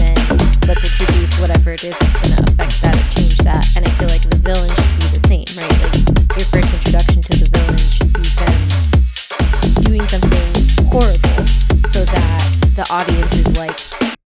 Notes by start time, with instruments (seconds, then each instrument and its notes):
Already playing: fm bass F#1
0.07 closed hi-hat
0.16 snare, closed hi-hat
0.30 fm bass C#2, cross-stick, closed hi-hat
0.39 fm bass F#1, snare, closed hi-hat, open hi-hat
0.53 closed hi-hat
0.62 fm bass D#1, kick, closed hi-hat, crash
0.76 cross-stick
0.84 closed hi-hat, open hi-hat
0.99 snare, closed hi-hat
1.08 fm bass D#2, kick, snare, closed hi-hat
1.30 snare, closed hi-hat, open hi-hat
1.46 closed hi-hat
1.54 kick, closed hi-hat
1.78 closed hi-hat, open hi-hat
1.92 snare, closed hi-hat
2.00 fm bass D#1, kick, snare, closed hi-hat, open hi-hat
2.15 cross-stick, snare
2.24 fm bass D#1, closed hi-hat, open hi-hat
2.38 fm bass D#1, closed hi-hat
2.47 kick, closed hi-hat
2.60 cross-stick, snare
2.70 closed hi-hat, open hi-hat
2.84 fm bass D#1, snare, closed hi-hat
2.93 kick, snare, closed hi-hat
3.16 fm bass F1, closed hi-hat, open hi-hat
3.30 open hi-hat
3.39 fm bass D#1, kick, closed hi-hat
3.53 fm bass D#1, closed hi-hat
3.63 closed hi-hat, open hi-hat
3.76 closed hi-hat
3.85 kick, snare, closed hi-hat
3.99 fm bass D#1, cross-stick
4.08 closed hi-hat, open hi-hat
4.23 closed hi-hat
4.31 fm bass D#1, kick, closed hi-hat
4.46 cross-stick
4.55 closed hi-hat, open hi-hat
4.69 snare, closed hi-hat
4.78 fm bass D#2, kick, snare, closed hi-hat
5.00 snare, closed hi-hat, open hi-hat
5.15 closed hi-hat
5.24 kick, closed hi-hat
5.47 closed hi-hat, open hi-hat
5.61 snare, closed hi-hat
5.70 fm bass D#1, kick, snare, closed hi-hat, open hi-hat
5.84 cross-stick, snare
5.93 fm bass D#1, closed hi-hat, open hi-hat
6.07 fm bass D#1, closed hi-hat
6.16 kick, closed hi-hat
6.30 cross-stick, snare
6.39 closed hi-hat, open hi-hat
6.53 fm bass D#1, snare, closed hi-hat
6.62 kick, snare, closed hi-hat
6.76 closed hi-hat
6.86 fm bass F1, closed hi-hat, open hi-hat
6.99 open hi-hat
7.09 kick, closed hi-hat
7.23 closed hi-hat
7.32 fm bass D#1, closed hi-hat, open hi-hat
7.46 closed hi-hat
7.54 kick, snare, closed hi-hat
7.69 fm bass D#1, cross-stick, closed hi-hat
7.77 closed hi-hat, open hi-hat
7.92 closed hi-hat
8.00 fm bass F#1, kick, closed hi-hat, ride
8.15 cross-stick
8.24 closed hi-hat, open hi-hat
8.37 snare, closed hi-hat
8.47 fm bass F#2, kick, snare, closed hi-hat, ride
8.70 snare, closed hi-hat, open hi-hat
8.84 closed hi-hat
8.93 kick, closed hi-hat, ride
9.16 closed hi-hat, open hi-hat
9.30 snare, closed hi-hat
9.39 fm bass F#1, kick, snare, closed hi-hat, open hi-hat, ride
9.53 cross-stick, snare
9.62 fm bass F#1, closed hi-hat, open hi-hat
9.76 fm bass F#1, closed hi-hat
9.85 kick, closed hi-hat, ride
9.99 cross-stick, snare
10.09 closed hi-hat, open hi-hat
10.23 fm bass F#1, snare, closed hi-hat
10.32 kick, snare, closed hi-hat, ride
10.54 fm bass G#1, closed hi-hat, open hi-hat
10.69 open hi-hat
10.78 fm bass F#1, kick, closed hi-hat, ride
10.92 fm bass F#1, closed hi-hat
11.01 closed hi-hat, open hi-hat
11.15 closed hi-hat
11.24 kick, snare, closed hi-hat, ride
11.38 fm bass F#1, cross-stick
11.46 closed hi-hat, open hi-hat
11.61 closed hi-hat
11.70 fm bass F#1, kick, closed hi-hat, ride
11.84 cross-stick
11.93 closed hi-hat, open hi-hat
12.07 snare, closed hi-hat
12.16 fm bass F#2, kick, snare, closed hi-hat, ride
12.38 snare, closed hi-hat, open hi-hat
12.53 closed hi-hat
12.63 kick, closed hi-hat, ride
12.85 closed hi-hat, open hi-hat
12.99 snare, closed hi-hat
13.09 fm bass F#1, kick, snare, closed hi-hat, open hi-hat, ride
13.22 cross-stick, snare
13.32 fm bass F#1, closed hi-hat, open hi-hat
13.46 fm bass F#1, closed hi-hat
13.55 closed hi-hat, ride
13.68 cross-stick, snare, closed hi-hat
13.77 closed hi-hat, open hi-hat
13.92 snare, closed hi-hat
14.01 snare, closed hi-hat, ride